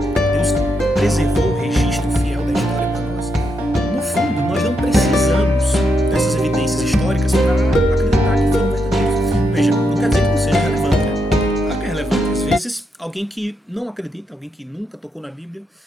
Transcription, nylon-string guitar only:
0.00 0.16 G#4 medium
0.16 0.80 D5 loud
0.80 1.37 C5 medium
1.37 2.52 A#4 medium
3.76 4.16 D5 medium
4.17 4.53 F5 medium
4.56 4.67 D5 loud
4.97 5.04 D5 loud
5.05 5.12 D#5 medium
5.13 6.11 D5 loud
6.16 7.34 C5 medium
7.35 7.71 C5 medium
7.75 8.50 A#4 medium
8.54 9.29 A#4 medium
10.14 10.54 D5 loud
10.55 10.93 F5 loud
10.93 11.29 D#5 loud
11.32 12.51 D#5 medium
12.51 12.60 F5 medium

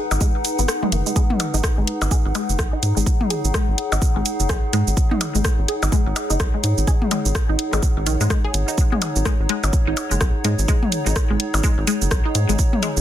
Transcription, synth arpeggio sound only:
0.21 0.27 G#3 loud
0.59 0.65 B3 medium
0.83 0.87 G#3 loud
0.92 0.98 A#3 medium
1.06 1.09 G#3 medium
1.16 1.22 G#3 loud
1.54 1.60 D#4 medium
1.78 1.84 G#3 medium
2.11 2.20 G#4 medium
2.35 2.41 G#3 loud
2.73 2.79 D#4 medium
2.97 3.03 G#3 medium
3.30 3.39 G#4 medium
3.54 3.60 G#3 loud
3.92 3.98 D#4 medium
4.16 4.22 G#3 medium
4.49 4.58 G#4 medium
4.73 4.79 G#3 loud
5.11 5.17 D#4 medium
5.35 5.41 G#3 medium
5.68 5.77 G#4 medium
5.92 5.98 G#3 loud
6.30 6.36 D#4 medium
6.54 6.60 G#3 medium
6.87 6.96 G#4 medium
7.11 7.17 G#3 loud
7.49 7.55 D#4 medium
7.73 7.79 G#3 medium
8.06 8.15 D#3 loud
8.21 8.23 G#3 loud
8.30 8.36 G#3 loud
8.44 8.49 G#4 loud
8.68 8.71 D#4 medium
8.92 8.98 G#3 medium
9.25 9.29 G#3 loud
9.49 9.55 G#3 loud
9.87 9.93 D#4 medium
10.11 10.17 G#3 medium
10.44 10.48 G#3 loud
10.68 10.74 G#3 loud
11.06 11.13 D#4 medium
11.30 11.36 G#3 medium
11.64 11.67 G#3 loud
11.87 11.93 G#3 loud
12.25 12.32 D#4 medium
12.49 12.55 G#3 medium
12.83 12.86 G#3 loud

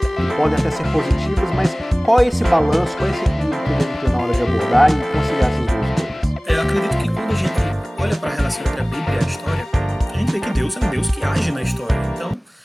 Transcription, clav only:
0.03 0.10 C4 soft
0.03 0.10 E4 soft
0.29 0.57 F3 loud
0.29 0.57 A3 medium
0.29 0.57 C4 medium
0.29 0.58 E4 loud
0.71 0.89 F3 medium
0.71 0.89 A3 medium
0.71 0.89 C4 medium
0.71 0.89 E4 medium
0.98 1.25 F3 medium
0.98 1.25 A3 medium
0.98 1.26 C4 medium
0.98 1.26 E4 medium
1.37 1.74 F3 medium
1.37 1.74 A3 medium
1.37 1.74 C4 medium
1.37 1.75 E4 medium
1.91 1.98 C4 soft
1.91 1.99 E4 soft
2.18 2.25 C4 soft
2.18 2.26 E4 soft
2.44 2.72 F3 loud
2.44 2.72 A3 loud
2.44 2.72 C4 medium
2.44 2.72 E4 loud
2.85 3.03 F3 medium
2.85 3.04 A3 medium
2.85 3.04 C4 medium
2.85 3.04 E4 medium
3.12 3.40 F3 medium
3.12 3.40 A3 medium
3.12 3.40 C4 medium
3.12 3.41 E4 medium
3.51 3.89 F3 loud
3.51 3.89 A3 medium
3.51 3.89 C4 medium
3.51 3.90 E4 loud
4.06 4.14 C4 soft
4.06 4.14 E4 soft
4.33 4.40 C4 soft
4.33 4.41 E4 soft
4.59 4.87 F3 medium
4.59 4.87 A3 medium
4.59 4.88 C4 medium
4.59 4.88 E4 loud
5.02 5.20 F3 medium
5.02 5.20 A3 medium
5.02 5.20 C4 medium
5.02 5.20 E4 medium
5.28 5.56 F3 medium
5.28 5.56 A3 medium
5.28 5.57 C4 medium
5.28 5.57 E4 medium
5.67 6.05 F3 loud
5.67 6.05 A3 loud
5.67 6.05 C4 loud
5.67 6.05 E4 loud
6.22 6.29 C4 soft
6.22 6.30 E4 soft
6.49 6.56 C4 soft
6.49 6.57 E4 soft
6.76 7.04 F3 loud
6.76 7.04 A3 medium
6.76 7.04 C4 medium
6.76 7.04 E4 loud
7.17 7.35 F3 medium
7.17 7.35 A3 medium
7.17 7.36 C4 medium
7.17 7.36 E4 medium
7.44 7.54 F3 medium
7.44 7.55 A3 medium
7.44 7.58 C4 medium
7.44 7.58 E4 medium
7.56 8.03 F3 medium
7.56 8.03 A3 medium
7.56 8.03 A#3 medium
7.56 8.03 D4 loud
8.24 8.34 F3 medium
8.24 8.34 A3 medium
8.24 8.34 A#3 medium
8.24 8.35 D4 loud
8.39 8.46 D4 soft
8.65 8.75 F3 medium
8.65 8.75 A3 medium
8.65 8.75 A#3 medium
8.65 8.76 D4 loud
8.81 8.87 D4 soft
9.06 9.52 F3 medium
9.06 9.52 A3 medium
9.06 9.52 A#3 medium
9.06 9.53 D4 medium
9.73 10.20 F3 loud
9.73 10.20 A3 medium
9.73 10.20 A#3 loud
9.73 10.20 D4 loud
10.42 10.51 F3 loud
10.42 10.51 A3 medium
10.42 10.51 A#3 medium
10.42 10.51 D4 loud
10.81 10.91 F3 medium
10.81 10.92 A3 medium
10.81 10.92 A#3 medium
10.81 10.92 D4 loud
10.97 11.03 D4 soft
11.22 11.68 F3 medium
11.22 11.68 A3 medium
11.22 11.68 A#3 medium
11.22 11.68 D4 medium
11.89 12.34 E3 loud
11.89 12.34 A3 medium
11.89 12.34 A#3 loud
11.89 12.34 D4 loud

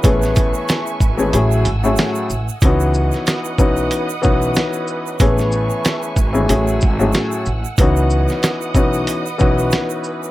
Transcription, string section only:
0.00 1.29 B4 medium
0.05 1.32 E5 medium
0.05 2.60 G#5 medium
0.05 1.32 C#6 medium
1.33 2.61 A3 medium
1.33 2.61 F#5 medium
1.33 2.61 E6 medium
2.62 6.45 B4 medium
2.62 5.18 D#5 medium
2.62 5.18 F#5 medium
2.62 5.18 D#6 medium
5.20 6.48 E5 medium
5.20 7.76 G#5 medium
5.20 6.48 C#6 medium
6.48 7.76 A3 medium
6.48 10.31 F#5 medium
6.48 7.77 E6 medium
7.79 10.31 B4 medium
7.79 10.31 D#5 medium
7.79 10.31 D#6 loud

